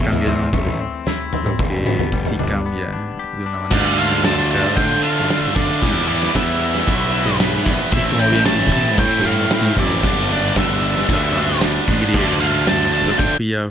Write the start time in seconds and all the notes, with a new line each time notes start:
Already playing: A2 A3
0.00 E2 E3, kick
0.13 floor tom
0.26 C4, floor tom
0.53 A1 A3, kick, floor tom
0.66 floor tom
0.80 C4
1.07 E4, snare, floor tom
1.33 C4, floor tom
1.46 mid tom
1.59 G1 G2, kick, floor tom
1.86 B3, mid tom
1.99 floor tom
2.12 G1 G3, kick
2.25 floor tom
2.39 D4, floor tom
2.66 B3
2.93 D4
3.19 G4
3.46 D4
3.71 D2 D3 A3 D4 F4 D5, kick, crash
3.97 A3 D4 F4 F5
4.12 snare
4.24 D3 A3 D4 F4 A5, snare, ride bell
4.38 snare
4.51 A5
4.76 D3 A3 D4 F4 G5, kick, ride bell
5.03 A3 D4 F4 F5
5.29 D3 A3 D4 F4, snare, ride bell
5.43 E5
5.56 D3 A3 D4 F4 D5, kick
5.82 E2 E3 G3 B3 E4, kick, ride bell
6.08 G3 B3 E4 D5
6.23 snare
6.34 E2 E3 G3 B3 E4 E5, kick, snare, ride bell
6.75 snare
6.87 B1 E3 G3 B3 E4, kick, ride bell
7.13 G3 B3 E4
7.39 E3 G3 B3 E4, snare, ride bell
7.65 A#1 G3 B3 E4, kick
7.92 A1 A2 E3 A3 C4 E4 E5, kick, ride bell
8.19 A3 C4 E4 G5
8.32 snare
8.45 E3 A3 C4 E4 A5, snare, ride bell
8.59 snare
8.72 A5
8.98 A2 E3 A3 C4 E4 G5, kick, ride bell
9.25 A3 C4 E4 F5
9.50 E3 A3 C4 E4, snare, ride bell
9.76 A1 A3 C4 E4 D5, kick
10.03 G1 G2 D3 G3 B3 D4, kick, ride bell
10.30 G3 B3 D4 D5
10.56 G1 D3 G3 B3 D4 E5, kick, snare, ride bell
10.70 snare
10.96 snare
11.08 D2 G2 D3 G3 B3 D4, kick, ride bell
11.35 G3 B3 D4
11.61 D3 G3 B3 D4, snare, ride bell
11.88 A1 G3 B3 D4, kick
12.14 D2 D3 F3 A3 D4 D5, kick, crash
12.40 F3 A3 D4 F5
12.67 D3 F3 A3 D4 A5, snare, ride bell
12.81 snare
12.92 A5
13.06 snare
13.18 D3 F3 A3 D4 G5, kick, ride bell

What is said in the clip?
cambia el nombre. Lo que sí cambia de una manera muy marcada es el motivo. Eh, y, y, como bien dijimos, el motivo en la etapa griega de la filosofía